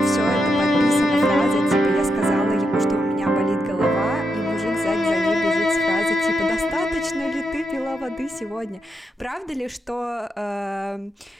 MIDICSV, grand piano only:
0, 0, Header, 1, 2, 480
1, 0, Start_track
1, 0, Key_signature, 0, "minor"
1, 0, Tempo, 967742
1, 853, Tempo, 1020408
1, 1333, Tempo, 1090909
1, 1804, Time_signature, 4, 2, 24, 8
1, 4086, End_track
2, 0, Start_track
2, 0, Title_t, "Grand piano"
2, 0, Program_c, 0, 0
2, 0, Control_c, 0, 64, 127
2, 0, Note_on_c, 0, 43, 56
2, 0, Note_on_c, 0, 55, 85
2, 0, Note_on_c, 0, 60, 77
2, 0, Note_on_c, 0, 62, 76
2, 0, Note_on_c, 0, 72, 90
2, 118, Note_off_c, 0, 55, 0
2, 118, Note_off_c, 0, 60, 0
2, 119, Note_off_c, 0, 62, 0
2, 120, Note_off_c, 0, 72, 0
2, 134, Note_on_c, 0, 55, 58
2, 135, Note_on_c, 0, 60, 57
2, 136, Note_on_c, 0, 62, 52
2, 136, Note_on_c, 0, 64, 68
2, 357, Note_off_c, 0, 55, 0
2, 357, Note_off_c, 0, 60, 0
2, 358, Note_off_c, 0, 62, 0
2, 358, Note_off_c, 0, 64, 0
2, 369, Note_on_c, 0, 55, 63
2, 369, Note_on_c, 0, 60, 50
2, 372, Note_on_c, 0, 62, 58
2, 373, Note_on_c, 0, 71, 66
2, 589, Note_off_c, 0, 43, 0
2, 597, Note_off_c, 0, 55, 0
2, 597, Note_off_c, 0, 60, 0
2, 599, Note_off_c, 0, 62, 0
2, 599, Note_off_c, 0, 71, 0
2, 607, Note_on_c, 0, 55, 78
2, 607, Note_on_c, 0, 62, 68
2, 608, Note_on_c, 0, 60, 70
2, 609, Note_on_c, 0, 72, 90
2, 841, Note_off_c, 0, 55, 0
2, 841, Note_off_c, 0, 60, 0
2, 841, Note_off_c, 0, 62, 0
2, 842, Note_off_c, 0, 72, 0
2, 849, Note_on_c, 0, 55, 94
2, 849, Note_on_c, 0, 60, 83
2, 850, Note_on_c, 0, 62, 88
2, 851, Note_on_c, 0, 67, 103
2, 1077, Note_off_c, 0, 55, 0
2, 1077, Note_off_c, 0, 60, 0
2, 1077, Note_off_c, 0, 62, 0
2, 1078, Note_off_c, 0, 67, 0
2, 1088, Note_on_c, 0, 55, 80
2, 1089, Note_on_c, 0, 62, 75
2, 1090, Note_on_c, 0, 60, 72
2, 1090, Note_on_c, 0, 64, 85
2, 1320, Note_off_c, 0, 55, 0
2, 1321, Note_off_c, 0, 60, 0
2, 1321, Note_off_c, 0, 62, 0
2, 1321, Note_off_c, 0, 64, 0
2, 1330, Note_on_c, 0, 55, 70
2, 1330, Note_on_c, 0, 60, 66
2, 1331, Note_on_c, 0, 62, 64
2, 1332, Note_on_c, 0, 69, 80
2, 1552, Note_off_c, 0, 55, 0
2, 1553, Note_off_c, 0, 60, 0
2, 1553, Note_off_c, 0, 62, 0
2, 1554, Note_off_c, 0, 69, 0
2, 1563, Note_on_c, 0, 55, 66
2, 1564, Note_on_c, 0, 60, 59
2, 1564, Note_on_c, 0, 62, 62
2, 1565, Note_on_c, 0, 72, 73
2, 1790, Note_off_c, 0, 55, 0
2, 1791, Note_off_c, 0, 60, 0
2, 1791, Note_off_c, 0, 62, 0
2, 1791, Note_off_c, 0, 72, 0
2, 1794, Note_on_c, 0, 57, 64
2, 1801, Note_on_c, 0, 60, 65
2, 1803, Note_on_c, 0, 33, 68
2, 1805, Note_on_c, 0, 64, 64
2, 1811, Control_c, 0, 64, 0
2, 1813, Note_on_c, 0, 72, 82
2, 1898, Control_c, 0, 64, 127
2, 3811, Note_off_c, 0, 57, 0
2, 3818, Note_off_c, 0, 60, 0
2, 3820, Note_off_c, 0, 33, 0
2, 3823, Note_off_c, 0, 64, 0
2, 3830, Note_off_c, 0, 72, 0
2, 4086, End_track
0, 0, End_of_file